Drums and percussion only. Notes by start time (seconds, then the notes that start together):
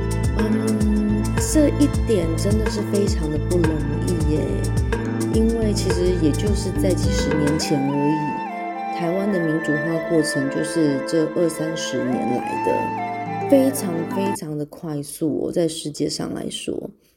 0.11 shaker
0.24 kick, shaker
0.39 cross-stick, shaker
0.68 shaker
0.81 kick, shaker
0.96 shaker
1.25 shaker
1.37 kick, cross-stick, shaker
1.53 shaker
1.81 shaker
1.94 kick, shaker
2.10 shaker
2.38 shaker
2.51 kick, shaker
2.66 cross-stick, shaker
2.95 shaker
3.07 kick, shaker
3.23 shaker
3.51 shaker
3.64 kick, cross-stick, shaker
3.80 shaker
4.08 shaker
4.20 kick, shaker
4.36 shaker
4.64 shaker
4.77 kick, shaker
4.92 cross-stick, shaker
5.21 shaker
5.33 kick, shaker
5.49 shaker
5.78 shaker
5.90 kick, cross-stick, shaker
6.06 shaker
6.34 shaker
6.47 kick, shaker
6.62 shaker
6.90 shaker
7.03 kick, shaker
7.18 cross-stick, shaker
7.31 cross-stick
7.47 cross-stick, shaker
7.60 shaker
7.76 shaker
8.04 shaker
8.60 shaker
8.73 shaker
9.17 shaker
9.30 shaker
9.74 shaker
9.86 shaker
10.30 shaker
10.43 shaker
10.59 shaker
10.87 shaker
11.00 shaker
11.15 shaker
11.43 shaker
11.56 shaker
11.72 shaker
12.00 shaker
12.13 shaker
12.28 shaker
12.57 shaker
12.70 shaker
12.85 shaker
13.13 shaker
13.26 shaker
13.42 shaker
13.70 shaker
13.83 shaker
13.98 shaker
14.27 shaker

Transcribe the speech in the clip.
嗯，这一点真的是非常的不容易耶，因为其实也就是在几十年前而已，台湾的民主化过程就是这二三十年来的，非常非常的快速哦，在世界上来说，